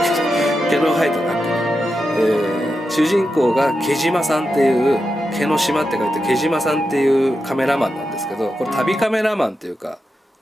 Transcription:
Already playing: G#1 G#2 F3 G#3 A#4 F5 G#5
0.01 G#4
0.09 D#4 F4 D#5 D#6
0.18 G#3
0.25 A1 A2 D4 A4 D5 D6
0.35 D#3
0.44 F3
0.53 F4
0.59 C4 C5 C6
0.70 F4
0.87 C6
0.95 D#5 F5
1.04 F4
1.12 C5
1.21 F3
1.27 A#1 A#2 F3 A#3 A#4 D5 A#5
1.38 A#3
1.46 F3
1.63 A#4 D5
1.71 F4
1.79 F4 F5 F6
1.89 D6
1.96 B1 B2 G#3 D#4 G#4 D#5 D#6
2.07 B3
2.16 G#3
2.24 D#4
2.32 A#1 A#2 F#3 B3 F#4 B4 B5
2.43 A#3
2.51 F#3
2.60 D#4
2.68 A#3 A#4 D#5 A#5
2.78 F#4
2.86 D#5 C#6
2.95 D#6
3.03 A#2 F3 B5
3.12 A#2 A#3
3.19 A#2 F3
3.26 A#2
3.31 F4
3.39 D#2 D#3 F#3 F#4 A#4 D#5 A#5
3.57 F#3 D#4 F#4 A#4 D#5
3.75 D#2 F#3 F#4 A#4 D#5 F5 G#5
3.93 F#3 F#4 A#4 D#5
4.10 D#2 F#3 F#4 A#4 D#5 F#5
4.28 F#3 F#4 A#4 D#5
4.45 G#1 G#2 G#3 F4 B4 C#5 F5
4.62 F3 G#3 F4 B4 F5
4.80 G#1 G#2 G#3 F4 B4 F5 G#5
4.97 G#3 F4 B4 F5
5.14 G#1 G#2 G#3 F4 B4 F5
5.31 G#3 F4 B4 F5
5.48 F#1 F#2 A#3 F#4 A#4 C#5 D#5 A#5
5.66 F#3 A#3 F#4 A#4 D#5 B5
5.83 F#1 F#2 A#3 D#4 F#4 A#4 D#5 G#5
6.00 A#3 F#4 A#4 D#5 A#5
6.17 G#1 G#2 F3 F4 B4 D#5 G#5
6.35 F3 D#4 F4 B4 D#5
6.53 A#1 A#2 A#3 F#4 A#4 D#5 G#5
6.71 F#3 A#3 F#4 A#4 D#5
6.89 A#1 A#2 A#3 D#4 F#4 A#4 D#5 F#5
7.07 A#3 F#4 A#4 D#5
7.24 A#1 A#2 A#3 F4 A#4 D5
7.42 A#3 D4 F4 A#4 D5
7.59 D#2 D#3 F#3 F#4 A#4 D#5 F#5 A#5
7.77 D#4
7.95 F#4 D#5 G#5
8.12 D#5
8.29 F#4 F#5
8.47 F#3
8.64 C#2 C#3 G#3 C#4 F4 F5 C#6
8.82 F3
8.99 F4 D#5 A#5

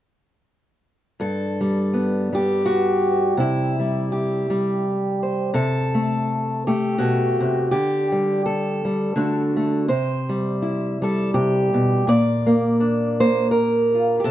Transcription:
1.20 G2 A4
1.61 G3
1.93 B3
2.33 G3 G4
2.66 F#4
3.37 C3 E4
3.80 G3
4.12 G4
4.50 G3
5.23 C5
5.54 C3 A4
5.95 A3
6.67 A3 G4
6.98 B2 F#4
7.40 C3
7.71 D3 G4
8.12 G3
8.46 A4
8.85 G3
9.16 D3 A3 D4 F#4
9.57 A3
9.88 C3 C5
10.29 G3
10.62 E4
11.02 G3 A4
11.34 C3 G4
11.74 B2
12.07 A#2 D5
12.46 A#3
12.80 D4
13.20 A#3 C5
13.51 A#4
13.94 F4
14.20 G4
14.24 C3 A4

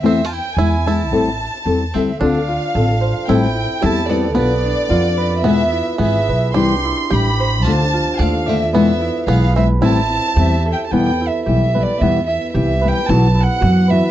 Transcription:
0.03 E2 E3 A3 C4 E4 A4 E5
0.24 F4 A5
0.30 E4 G5
0.55 E2 G#3 B3 E4 G#5
0.59 G#4
0.85 G#3 B3 E4 G#4 A5
1.10 A1 A2 G3 C4 E4 A4
1.65 E2 G3 C4 E4 A4
1.94 D2 G3 C4 E4 A4 E5
2.20 D2 D3 C4 D4 F4 A4 F5
2.48 F4
2.74 A1 D3 C4 F4 A4
3.01 C5
3.27 A1 A2 G3 C4 E4 A4 G5
3.55 E4
3.81 E2 G3 C4 E4 G4 A4 A5
4.08 G3 B3 C4 E4 A4 D5
4.34 B1 B3 D4 F4 B4 D5
4.64 D4
4.88 F2 B3 D4 F4 B4
5.17 B4
5.44 E2 B2 E3 G#3 B3 G#4 E5
5.72 E4
5.98 G#1 E3 G#3 B3 G#4 E5
6.28 B1 B4
6.54 C2 C3 E3 G3 D4 E4 G4 C6
6.85 E4
7.10 A1 E3 G3 D4 E4 G4 B5
7.40 C5
7.64 D2 D3 A3 D4 F4 A5
7.93 F4
8.19 D#2 D3 A3 D4 F4 A4 F5
8.46 D3 A3 C4 D4 F4 D5 E5
8.73 E2 B2 E3 G#3 B3 E4 E5
9.01 E4
9.27 B1 E3 G#3 B3 E4 G#4 F5
9.56 E3 G#3 B3 C4 E4 B4 E5
9.81 A1 A2 E3 G3 C4 E4 A5
10.10 E4
10.36 E2 E3 G3 C4 E4 G4 E5
10.66 A4
10.72 G5
10.85 A5
10.91 E2 B2 E3 G3 B3 E4 G5
11.21 E4
11.28 E5
11.45 B1 E3 G3 B3 E4 G4 E5
11.74 E3 G3 B3 E4 B4
11.82 D5
11.99 E2 B2 E3 G3 B3 E5
12.03 E4
12.26 E4 E5
12.53 C2 E3 G3 B3 E4 G4 E5
12.81 E3 G3 B3 B4
12.85 E4 G5
13.07 B1 B2 E3 B3 E4 F#4 A5
13.35 E4
13.43 F#5
13.60 F#2 E3 B3 E4 F#4
13.88 E3 B3 B4 E5
13.92 E4 F#4

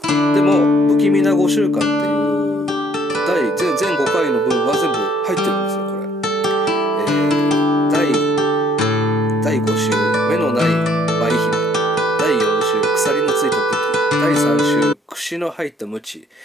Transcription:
Already playing: G4
0.04 E4
0.08 D3 D4
0.52 A3
1.81 D4
2.68 G4
2.94 A4
3.10 D5
3.15 B4
3.59 D5
3.83 B4
4.06 A4
4.50 G4
4.73 G4
4.94 A4
5.37 G3 G4
6.23 A4
6.44 G4
6.67 E4
7.07 D3 D4
7.31 E4
7.51 G4
7.95 A4
8.14 A4
8.38 G4
8.78 A2 A4
9.67 A4
9.92 B4
10.14 D5
10.59 E3 E5
10.86 D5
11.08 A4
11.30 B4
11.53 A4
11.74 G4
11.97 B4
12.19 A4
12.40 G4
12.61 A4
12.83 B4
13.05 A4
13.28 G4
13.52 B4
13.72 A4
13.94 B4
14.11 D3 D5
14.34 A4 B4
14.59 B4
14.82 A4

